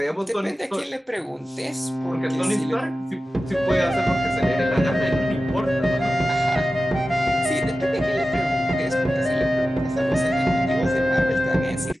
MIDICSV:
0, 0, Header, 1, 4, 480
1, 0, Start_track
1, 0, Tempo, 356506
1, 1624, Time_signature, 6, 3, 24, 8
1, 16059, End_track
2, 0, Start_track
2, 0, Title_t, "Recorder"
2, 0, Program_c, 0, 74
2, 4761, Note_on_c, 0, 73, 73
2, 4974, Note_on_c, 0, 75, 74
2, 4994, Note_off_c, 0, 73, 0
2, 5221, Note_off_c, 0, 75, 0
2, 5234, Note_on_c, 0, 79, 75
2, 5299, Note_on_c, 0, 77, 81
2, 5312, Note_off_c, 0, 79, 0
2, 5902, Note_off_c, 0, 77, 0
2, 5947, Note_on_c, 0, 75, 76
2, 6182, Note_on_c, 0, 72, 74
2, 6202, Note_off_c, 0, 75, 0
2, 6411, Note_off_c, 0, 72, 0
2, 6419, Note_on_c, 0, 73, 77
2, 6631, Note_off_c, 0, 73, 0
2, 6639, Note_on_c, 0, 75, 80
2, 7156, Note_off_c, 0, 75, 0
2, 7622, Note_on_c, 0, 73, 72
2, 7830, Note_off_c, 0, 73, 0
2, 7838, Note_on_c, 0, 75, 77
2, 8077, Note_off_c, 0, 75, 0
2, 8082, Note_on_c, 0, 77, 89
2, 8828, Note_on_c, 0, 75, 88
2, 8849, Note_off_c, 0, 77, 0
2, 9070, Note_off_c, 0, 75, 0
2, 9076, Note_on_c, 0, 75, 75
2, 9297, Note_off_c, 0, 75, 0
2, 9342, Note_on_c, 0, 79, 88
2, 9542, Note_off_c, 0, 79, 0
2, 9550, Note_on_c, 0, 77, 90
2, 10037, Note_on_c, 0, 75, 83
2, 10057, Note_off_c, 0, 77, 0
2, 10274, Note_off_c, 0, 75, 0
2, 10519, Note_on_c, 0, 73, 78
2, 10738, Note_off_c, 0, 73, 0
2, 10773, Note_on_c, 0, 75, 79
2, 11008, Note_on_c, 0, 77, 90
2, 11028, Note_off_c, 0, 75, 0
2, 11090, Note_on_c, 0, 75, 69
2, 11110, Note_off_c, 0, 77, 0
2, 11221, Note_on_c, 0, 77, 81
2, 11242, Note_off_c, 0, 75, 0
2, 11755, Note_on_c, 0, 75, 89
2, 11775, Note_off_c, 0, 77, 0
2, 11972, Note_off_c, 0, 75, 0
2, 11987, Note_on_c, 0, 72, 74
2, 12192, Note_off_c, 0, 72, 0
2, 12211, Note_on_c, 0, 73, 76
2, 12462, Note_on_c, 0, 75, 77
2, 12483, Note_off_c, 0, 73, 0
2, 12984, Note_off_c, 0, 75, 0
2, 13407, Note_on_c, 0, 73, 72
2, 13652, Note_on_c, 0, 75, 76
2, 13672, Note_off_c, 0, 73, 0
2, 13897, Note_on_c, 0, 77, 84
2, 13917, Note_off_c, 0, 75, 0
2, 14360, Note_off_c, 0, 77, 0
2, 14373, Note_on_c, 0, 75, 76
2, 14582, Note_off_c, 0, 75, 0
2, 14599, Note_on_c, 0, 72, 73
2, 15734, Note_off_c, 0, 72, 0
2, 16059, End_track
3, 0, Start_track
3, 0, Title_t, "Viola da gamba"
3, 0, Program_c, 1, 42
3, 1616, Note_on_c, 1, 48, 59
3, 4491, Note_off_c, 1, 48, 0
3, 4499, Note_on_c, 1, 48, 61
3, 10266, Note_off_c, 1, 48, 0
3, 10274, Note_on_c, 1, 48, 63
3, 15996, Note_off_c, 1, 48, 0
3, 16004, Note_on_c, 1, 48, 63
3, 16059, Note_off_c, 1, 48, 0
3, 16059, End_track
4, 0, Start_track
4, 0, Title_t, "Frame drum"
4, 4510, Note_on_c, 9, 64, 74
4, 4644, Note_off_c, 9, 64, 0
4, 4987, Note_on_c, 9, 64, 81
4, 5122, Note_off_c, 9, 64, 0
4, 5242, Note_on_c, 9, 64, 25
4, 5377, Note_off_c, 9, 64, 0
4, 5478, Note_on_c, 9, 64, 80
4, 5613, Note_off_c, 9, 64, 0
4, 5722, Note_on_c, 9, 64, 27
4, 5856, Note_off_c, 9, 64, 0
4, 5960, Note_on_c, 9, 64, 82
4, 6095, Note_off_c, 9, 64, 0
4, 6426, Note_on_c, 9, 64, 89
4, 6561, Note_off_c, 9, 64, 0
4, 6669, Note_on_c, 9, 64, 23
4, 6804, Note_off_c, 9, 64, 0
4, 6898, Note_on_c, 9, 64, 78
4, 7033, Note_off_c, 9, 64, 0
4, 7152, Note_on_c, 9, 64, 26
4, 7286, Note_off_c, 9, 64, 0
4, 7387, Note_on_c, 9, 64, 71
4, 7522, Note_off_c, 9, 64, 0
4, 7861, Note_on_c, 9, 64, 78
4, 7996, Note_off_c, 9, 64, 0
4, 8114, Note_on_c, 9, 64, 21
4, 8249, Note_off_c, 9, 64, 0
4, 8348, Note_on_c, 9, 64, 67
4, 8482, Note_off_c, 9, 64, 0
4, 8598, Note_on_c, 9, 64, 22
4, 8732, Note_off_c, 9, 64, 0
4, 8834, Note_on_c, 9, 64, 64
4, 8968, Note_off_c, 9, 64, 0
4, 9078, Note_on_c, 9, 64, 20
4, 9213, Note_off_c, 9, 64, 0
4, 9308, Note_on_c, 9, 64, 73
4, 9442, Note_off_c, 9, 64, 0
4, 9790, Note_on_c, 9, 64, 66
4, 9924, Note_off_c, 9, 64, 0
4, 10268, Note_on_c, 9, 64, 69
4, 10402, Note_off_c, 9, 64, 0
4, 10751, Note_on_c, 9, 64, 70
4, 10886, Note_off_c, 9, 64, 0
4, 10989, Note_on_c, 9, 64, 20
4, 11124, Note_off_c, 9, 64, 0
4, 11219, Note_on_c, 9, 64, 67
4, 11354, Note_off_c, 9, 64, 0
4, 11471, Note_on_c, 9, 64, 22
4, 11605, Note_off_c, 9, 64, 0
4, 11704, Note_on_c, 9, 64, 67
4, 11839, Note_off_c, 9, 64, 0
4, 12187, Note_on_c, 9, 64, 68
4, 12322, Note_off_c, 9, 64, 0
4, 12429, Note_on_c, 9, 64, 21
4, 12564, Note_off_c, 9, 64, 0
4, 12670, Note_on_c, 9, 64, 61
4, 12805, Note_off_c, 9, 64, 0
4, 12911, Note_on_c, 9, 64, 22
4, 13046, Note_off_c, 9, 64, 0
4, 13147, Note_on_c, 9, 64, 64
4, 13282, Note_off_c, 9, 64, 0
4, 13619, Note_on_c, 9, 64, 69
4, 13753, Note_off_c, 9, 64, 0
4, 13856, Note_on_c, 9, 64, 21
4, 13991, Note_off_c, 9, 64, 0
4, 14090, Note_on_c, 9, 64, 76
4, 14225, Note_off_c, 9, 64, 0
4, 14345, Note_on_c, 9, 64, 23
4, 14479, Note_off_c, 9, 64, 0
4, 14579, Note_on_c, 9, 64, 71
4, 14714, Note_off_c, 9, 64, 0
4, 15049, Note_on_c, 9, 64, 80
4, 15184, Note_off_c, 9, 64, 0
4, 15538, Note_on_c, 9, 64, 81
4, 15673, Note_off_c, 9, 64, 0
4, 16059, End_track
0, 0, End_of_file